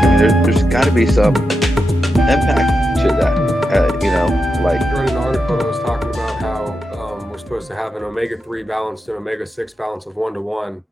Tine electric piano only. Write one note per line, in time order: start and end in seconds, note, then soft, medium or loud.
0.01 2.10 F3 medium
0.01 2.11 C4 medium
0.01 2.12 G#4 medium
0.05 2.13 D5 medium
2.14 4.23 C3 medium
2.14 4.24 B3 medium
2.14 4.24 E4 medium
2.18 4.25 D5 medium
4.26 6.35 C3 medium
4.26 6.36 B3 medium
4.26 6.37 E4 medium
4.30 6.38 D5 medium
6.38 8.48 F3 medium
6.38 8.48 C4 medium
6.38 8.49 G#4 medium
6.43 8.50 D5 medium
8.51 10.59 F3 medium
8.51 10.59 C4 medium
8.51 10.59 G#4 medium
8.55 10.59 D5 loud
9.33 9.57 C6 medium
9.59 10.08 G#5 medium
10.12 10.59 E5 medium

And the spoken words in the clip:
I mean, there, there's got to be some impact to that. Uh, you know, like I read an article that was talking about how um, we're supposed to have an omega three balance and omega six balance of one to one,